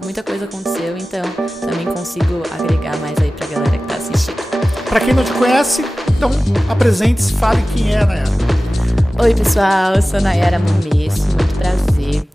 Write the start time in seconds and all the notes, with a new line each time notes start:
0.03 open hi-hat
0.17 closed hi-hat
0.27 snare, closed hi-hat
0.51 open hi-hat
0.65 A#3 G4 D5, closed hi-hat
0.75 snare, closed hi-hat
1.00 open hi-hat
1.14 closed hi-hat
1.24 snare, closed hi-hat
1.38 A#3 G4 D5
1.48 open hi-hat
1.62 A#3 G4 D5, closed hi-hat
1.72 snare, closed hi-hat
1.86 A#3 G4 D5
1.96 open hi-hat
2.11 closed hi-hat
2.20 kick, snare, closed hi-hat
2.45 snare, open hi-hat
2.59 A#3 G4 D5, closed hi-hat
2.69 kick, snare, closed hi-hat
2.93 snare, open hi-hat
3.08 closed hi-hat
3.17 kick, snare, closed hi-hat
3.42 snare, open hi-hat
3.56 A#3 G4 D5, closed hi-hat
3.66 kick, snare, closed hi-hat
3.90 snare, open hi-hat
4.04 closed hi-hat
4.14 kick, snare, closed hi-hat
4.28 snare
4.38 snare, open hi-hat
4.53 A#3 G4 D5, snare, closed hi-hat
4.62 kick, snare, closed hi-hat
4.77 snare
4.87 snare, open hi-hat
5.01 A#3 G4 D5, snare, closed hi-hat
5.11 A#3 G4 D5, kick, snare, closed hi-hat
5.18 snare
5.25 snare
5.30 snare
5.35 A#3 G4 D5, snare, open hi-hat
5.42 snare
5.49 snare, closed hi-hat
5.54 snare
5.83 snare
5.98 snare
6.08 G1, kick, closed hi-hat, crash, shaker
6.22 shaker
6.32 open hi-hat, shaker
6.46 G2, closed hi-hat, shaker
6.56 kick, snare, closed hi-hat, shaker
6.71 shaker
6.80 snare, open hi-hat, shaker
6.95 closed hi-hat, shaker
7.04 kick, closed hi-hat, shaker
7.19 G2, shaker
7.29 G1, open hi-hat, shaker
7.43 closed hi-hat, shaker
7.53 G1, kick, snare, closed hi-hat, shaker
7.67 closed hi-hat, shaker
7.77 open hi-hat, shaker
7.92 closed hi-hat, shaker
8.01 G1, kick, closed hi-hat, shaker
8.16 shaker
8.26 open hi-hat, shaker
8.40 A#1, snare, closed hi-hat, shaker
8.49 kick, snare, closed hi-hat, shaker
8.64 shaker
8.74 A#1, open hi-hat, shaker
8.88 closed hi-hat, shaker
8.98 kick, closed hi-hat, shaker
9.12 A#1, shaker
9.22 open hi-hat, shaker
9.37 closed hi-hat, shaker
9.46 kick, snare, closed hi-hat, shaker
9.61 closed hi-hat, shaker
9.71 open hi-hat, shaker
9.85 closed hi-hat, shaker
9.95 G1, kick, closed hi-hat, shaker
10.09 shaker
10.19 open hi-hat, shaker
10.33 G2, closed hi-hat, shaker
10.43 kick, snare, closed hi-hat, shaker
10.58 shaker
10.67 snare, open hi-hat, shaker
10.82 closed hi-hat, shaker
10.91 kick, closed hi-hat, shaker
11.06 G2, shaker
11.16 G1, open hi-hat, shaker
11.30 closed hi-hat, shaker
11.39 G1, kick, snare, closed hi-hat, shaker
11.54 closed hi-hat, shaker
11.64 open hi-hat, shaker
11.78 closed hi-hat, shaker
11.88 G1, kick, closed hi-hat, shaker
12.03 shaker
12.12 open hi-hat, shaker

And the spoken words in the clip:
muita coisa aconteceu. Então, também consigo agregar mais aí pra galera que tá assistindo. Pra quem não te conhece, então apresente-se, fale quem é a Nayara. Oi, pessoal. Eu sou Nayara Momesso. Muito prazer.